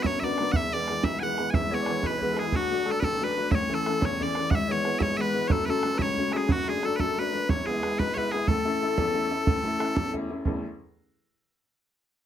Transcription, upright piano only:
Already playing: F#1 D3 F#3 B3
0.04 F#2
0.23 D3 F#3 B3
0.39 D3 F#3 B3
0.55 E1 E2
0.73 E3 G#3 B3
0.89 E3 G#3 B3
1.04 B1
1.22 E3 G#3 B3
1.37 E3 G#3 B3
1.53 E1 E2
1.71 E3 G#3 B3
1.87 E3 G#3 B3
2.03 B1
2.21 E3 G#3 B3
2.37 E3 G#3 B3
2.53 D1 D2
2.71 F#3 A3 D4
2.86 F#3 A3 D4
3.03 A1
3.20 F#3 A3 D4
3.37 F#3 A3 D4
3.52 A1 A2
3.69 E3 A3 C#4
3.86 E3 A3 C#4
4.01 E2
4.19 C#3 E3 A3
4.36 E3 A3 C#4
4.51 G#1 G#2
4.69 E3 G#3 B3
4.84 E3 G#3 B3
5.00 G#2
5.17 E3 G#3 B3
5.34 E3 G#3 B3
5.50 F#1 F#2
5.68 F#3 A3 C#4
5.84 F#3 A3 C#4
5.99 C#2
6.18 F#3 A3 C#4
6.34 F#3 A3 C#4
6.49 F#1 F#2
6.67 F#3 A3 D4
6.83 F#3 A3 D4
6.99 F#2
7.18 F#3 A3 D4
7.33 F#3 A3 D4
7.48 E1 E2
7.66 G#3 B3 E4
7.83 G#3 B3 E4
7.98 B1
8.15 G#3 B3 E4
8.32 G#3 B3 E4
8.48 A1 A2
8.65 A3 C#4 E4
8.81 A3 C#4 E4
8.97 E2
9.15 A3 C#4 E4
9.30 A3 C#4 E4
9.47 A1 A2
9.64 A3 C#4 E4
9.79 A3 C#4 E4
9.95 E2
10.13 A3 C#4 E4
10.30 A3 C#4 E4
10.45 A1 E2 C#3 A3 E4 A4

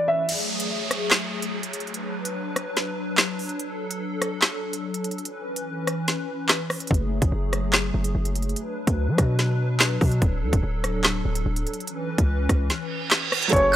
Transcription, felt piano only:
Already playing: E3 B3 G#4 C#5
13.48 F#3 A3
13.52 C#4 G#4
13.56 C#5

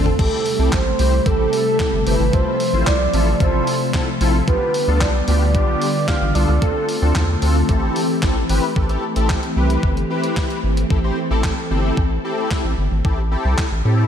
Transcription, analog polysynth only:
0.19 C4 E4 G4 A4
0.59 C4 E4 G4 A4
0.99 C4 E4 G4 C5
1.26 C4 E4 G4 A4
1.80 C4 E4 G4 A4
2.06 C4 E4 G4 A4
2.33 C4 E4 F4 A4
2.73 C4 E4 F4 C5
3.13 C4 E4 F4 A4
3.40 C4 E4 F4 A4
3.94 C4 E4 F4 A4
4.21 C4 E4 F4 A4
4.48 B3 D4 F4 G4
4.87 B3 D4 F4 A4
5.28 B3 D4 F4 G4
5.55 B3 D4 F4 G4
6.08 B3 D4 F4 G4
6.35 B3 D4 F4 A4
6.62 C4 D4 F4 A4
7.02 C4 D4 F4 A4
7.42 C4 D4 F4 A4
7.69 C4 E4 G4 A4
8.22 C4 E4 G4 A4
8.49 C4 E4 G4 B4
8.76 C4 E4 G4 A4
8.89 C4 E4 G4 A4
9.16 C4 E4 G4 A4
9.56 C4 E4 G4 B4
10.10 C4 E4 G4 B4
10.90 C4 E4 G4 A4
11.04 C4 E4 G4 C5
11.30 C4 E4 G4 A4
11.71 C4 E4 G4 A4
12.24 C4 E4 G4 A4
13.04 C4 E4 G4 A4
13.31 C4 E4 G4 A4
13.85 C4 E4 G4 A4

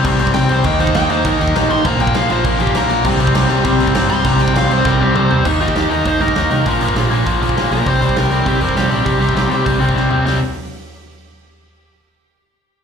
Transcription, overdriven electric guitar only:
0.05 C3 G3 C4
0.20 C3 G3 C4
0.35 C3 G3 C4
0.50 C3 G3 C4
0.65 D#3 A#3 D#4
0.80 D#3 A#3 D#4
0.95 D#3 A#3 D#4
1.09 D#3 A#3 D#4
1.25 D#3 A#3 D#4
1.39 D#3 A#3 D#4
1.55 D#3 A#3 D#4
1.70 D#3 A#3 D#4
1.84 A#2 F3 A#3
2.00 A#2 F3 A#3
2.15 A#2 F3 A#3
2.30 A#2 F3 A#3
2.45 A#2 F3 A#3
2.59 A#2 F3 A#3
2.75 A#2 F3 A#3
2.89 A#2 F3 A#3
3.05 C3 G3 C4
3.20 C3 G3 C4
3.35 C3 G3 C4
3.49 C3 G3 C4
3.64 C3 G3 C4
3.79 C3 G3 C4
3.94 C3 G3 C4
4.09 C3 G3 C4
4.24 C3 G3 C4
4.39 C3 G3 C4
4.54 C3 G3 C4
4.69 C3 G3 C4
4.85 C3 G3 C4
5.00 C3 G3 C4
5.15 C3 G3 C4
5.30 C3 G3 C4
5.45 D#3 A#3 D#4
5.60 D#3 A#3 D#4
5.76 D#3 A#3 D#4
5.91 D#3 A#3 D#4
6.05 D#3 A#3 D#4
6.21 D#3 A#3 D#4
6.35 D#3 A#3 D#4
6.51 D#3 A#3 D#4
6.66 A#2 F3 A#3
6.81 A#2 F3 A#3
6.96 A#2 F3 A#3
7.11 A#2 F3 A#3
7.26 A#2 F3 A#3
7.41 A#2 F3 A#3
7.56 A#2 F3 A#3
7.71 A#2 F3 A#3
7.87 C3 G3 C4
8.01 C3 G3 C4
8.16 C3 G3 C4
8.31 C3 G3 C4
8.46 C3 G3 C4
8.61 C3 G3 C4
8.76 C3 G3 C4
8.90 C3 G3 C4
9.05 C3 G3 C4
9.19 C3 G3 C4
9.34 C3 G3 C4
9.50 C3 G3 C4
9.64 C3 G3 C4
9.80 C3 G3 C4
9.94 C3 G3 C4
10.10 C3 G3 C4
10.24 C3 G3 C4

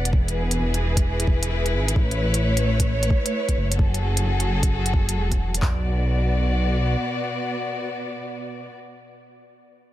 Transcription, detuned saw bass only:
Already playing: E1
0.59 E1
1.73 G#1
1.96 A1
3.56 F#1
4.26 F#1
5.16 E1
5.62 B1

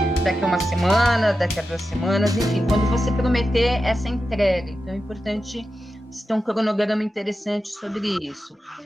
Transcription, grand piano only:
0.00 A3 C4 E4 F4 G5
0.43 A5
0.90 F5 B5
2.40 F3 A3 B3 E4
2.67 C3 G3 B3 E4 C6

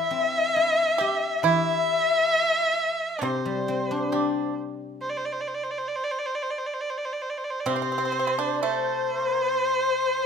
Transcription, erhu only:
Already playing: E5
1.44 E5
3.24 C5
5.02 C5
5.10 D5
5.17 C5
5.25 D5
5.32 C5
5.41 D5
5.48 C5
5.55 D5
5.63 C5
5.71 D5
5.78 C5
5.88 D5
5.96 C5
6.04 D5
6.11 C5
6.19 D5
6.26 C5
6.35 D5
6.43 C5
6.50 D5
6.58 C5
6.66 D5
6.74 C5
6.81 D5
6.90 C5
6.98 D5
7.05 C5
7.13 D5
7.22 C5
7.30 D5
7.38 C5
7.44 D5
7.50 C5
7.60 D5
7.67 C5
8.61 C5

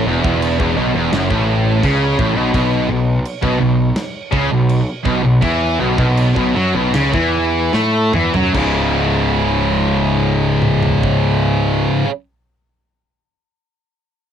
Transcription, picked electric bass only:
0.06 E1
0.24 E1
0.60 E1
0.77 B1
0.95 E1
1.12 F#1
1.31 A1
1.84 C#2
2.19 A1
2.36 B1
2.54 B1
2.90 B1
3.43 B1
3.60 B1
4.32 C#2
4.52 B1
5.06 B1
5.25 B1
5.43 E2
5.80 B1
5.98 B1
6.37 B1
6.56 F#2
6.75 B1
6.94 C#2
7.14 E2
7.74 A2
8.14 E2
8.35 F#2
8.55 C#1

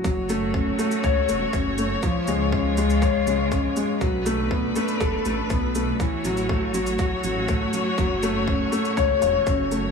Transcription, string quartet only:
0.05 A3 F#4 C#5
2.03 G#3 F4
4.02 A3 D4 B4
6.00 F#4 C#5

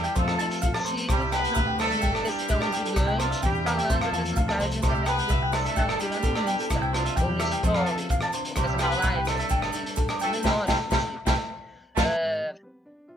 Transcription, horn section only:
Already playing: G3 E4 G4
0.18 A3 F4 A4
1.10 G3 E4 G4
1.33 B3 G4 B4
1.81 A3 D4 A4
2.26 G3 E4 G4
2.99 E3 C4 E4
3.21 F3 D4 F4
3.44 G3 E4 G4
3.91 A3 F4 A4
4.84 G3 E4 G4
5.07 B3 G4 B4
5.53 A3 D4 A4
5.98 G3 E4 G4
6.70 E3 C4 E4
6.92 F3 D4 F4
7.16 G3 E4 G4
7.62 A3 F4 A4
8.57 G3 E4 G4
8.81 B3 G4 B4
9.28 A3 D4 A4
10.22 A3 F4 A4
10.44 G3 C4 E4 G4
10.68 G3 C4 E4 G4
10.91 G3 C4 E4 G4
11.26 G3 C4 E4 G4
11.96 A3 C4 F4 A4

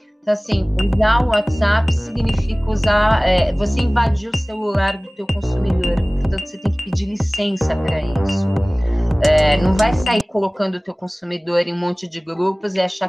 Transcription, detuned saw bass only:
0.52 G#1
1.47 D#2
2.15 D#1
2.70 F#1
3.25 F#1
3.65 C#2
5.43 B1
5.84 F#1
7.61 D#2
8.02 A#1
8.15 G2
8.70 A#1
9.25 G#1

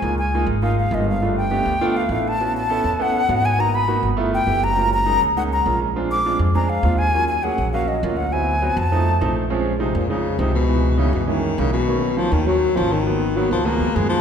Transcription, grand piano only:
0.04 G#3 A#3 D#4 F4
0.35 G#3 A#3 D#4 F4
0.62 G#3 A#3 D#4 F4
0.92 G#3 A#3 D#4 F4
1.22 A3 B3 D4 F4
1.51 A3 B3 D4 G4
1.81 A3 B3 D4 F4
2.11 A3 B3 D4 E4
2.41 B3 C#4 E4 F#4
2.70 B3 C#4 E4 A4
2.99 B3 C#4 E4 A4
3.29 B3 C#4 E4 F#4
3.59 A#3 B3 D#4 F#4
3.88 A#3 B3 D#4 F#4
4.17 A3 B3 E4 F4
4.46 A3 B3 E4 G4
4.76 G#3 A#3 C#4 F4
5.06 G#3 A#3 C#4 D#4
5.37 G#3 A#3 C#4 D#4
5.66 G#3 A#3 C#4 F4
5.96 G#3 C4 D4 F4
6.26 G#3 C4 D4 F4
6.55 G#3 C4 D4 G#4
6.84 G#3 C4 D4 F4
7.14 F#3 A#3 C#4 F4
7.44 F#3 A#3 C#4 G#4
7.74 F#3 A#3 C#4 F#4
8.03 F#3 A#3 C#4 F4
8.33 F#3 B3 C4 E4
8.62 F#3 B3 C4 F#4
8.92 F3 A3 C4 D#4
9.21 F3 A3 C4 D#4
9.50 F3 G#3 C4 C#4
9.79 F3 G#3 C4 D#4
10.10 F3 G#3 C4 D#4
10.40 F3 G#3 C4 D#4
10.68 E3 G#3 B3 D#4
10.98 E3 G#3 B3 D#4
11.27 E3 G#3 A#3 C#4
11.59 E3 G#3 A#3 D#4
11.87 D#3 F#3 A#3 C#4
12.17 D#3 F#3 A#3 C#4
12.46 D#3 F#3 A#3 C#4
12.75 D#3 F#3 A#3 C#4
13.06 D#3 F#3 A#3 B3
13.36 D#3 F#3 A#3 B3
13.66 D#3 F3 G#3 B3
13.95 D#3 F3 G#3 B3

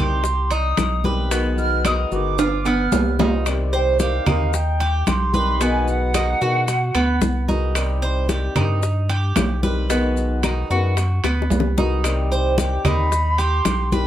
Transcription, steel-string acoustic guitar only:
Already playing: G3 C4 G4
0.00 D#3
0.24 muted steel-string acoustic guitar stroke
1.05 D#3 G3 C4 G4
1.31 B2 D#3 G#3 B3 F#4
1.85 D#3 G#3 B3 F#4
2.12 D#3 G#3 B3 F#4
2.39 muted steel-string acoustic guitar stroke
3.19 B3 F4
3.46 C3 D#3 G3 C4 G4
3.99 D#3 G3 C4 G4
4.26 D#3 G3 C4 G4
4.53 muted steel-string acoustic guitar stroke
5.33 D#3 G3 C4 G4
5.60 B2 D#3 G#3 B3 F#4
6.14 D#3 G#3 B3 F#4
6.41 D#3 G#3 B3 F#4
6.67 muted steel-string acoustic guitar stroke
7.48 D#3 G#3 B3 F#4
7.75 C3 D#3 G3 C4 G4
8.29 D#3 G3 C4 G4
8.55 D#3 G3 C4 G4
8.82 muted steel-string acoustic guitar stroke
9.63 D#3 G3 C4 G4
9.89 B2 D#3 G#3 B3 F#4
10.43 D#3 G#3 B3 F#4
10.70 D#3 G#3 B3 F#4
10.97 muted steel-string acoustic guitar stroke
11.77 D#3 G#3 B3 F#4
12.04 C3 D#3 G3 C4 G4
12.58 D#3 G3 C4 G4
12.84 D#3 G3 C4 G4
13.12 muted steel-string acoustic guitar stroke
13.92 D#3 G3 C4 G4

